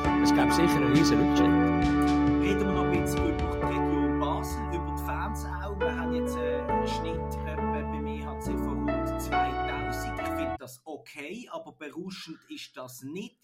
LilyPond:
<<
  \new Staff \with { instrumentName = "Analog synth pad" } { \time 4/4 \key d \major \tempo 4 = 68 <a' d'' fis'' d'''>1 | r1 | r1 | }
  \new Staff \with { instrumentName = "Grand piano" } { \time 4/4 \key d \major << { <d' fis' a'>8 <d' fis' a'>4 <d' fis' b'>2 r8 | <d' fis' a'>2 r8 <b b'>4 <a a'>8~ | <a a'>8 <a a'>4. <e' e''>8 <fis' fis''>4 <e' e''>8 | } \\ { d4. r2 r8 | d4. r4 a'16 b'16 cis''16 d''16 b'16 a'16~ | a'16 r4 r16 <fis a d'>4. r4 | } >> }
  \new Staff \with { instrumentName = "Nylon-string guitar" } { \time 4/4 \key d \major <d fis a d' fis'>2 <d fis a d' fis'>4 <fis a d' fis'>4 | r1 | r1 | }
  \new Staff \with { instrumentName = "Fretless electric bass" } { \clef bass \time 4/4 \key d \major d,8. d,8. e,8 d,4 cis,8 a,,8 | d,4 d,2~ d,8 a,,8 | d,4. b,,4. a,,8 e,,8 | }
  \new DrumStaff \with { instrumentName = "Drums" } \drummode { \time 4/4 tomfh8. tomfh16 sn4 <bd sn>16 sn16 tommh8 r16 toml16 tomfh16 tomfh16 | r4 r4 r4 r4 | r4 r4 r4 r4 | }
>>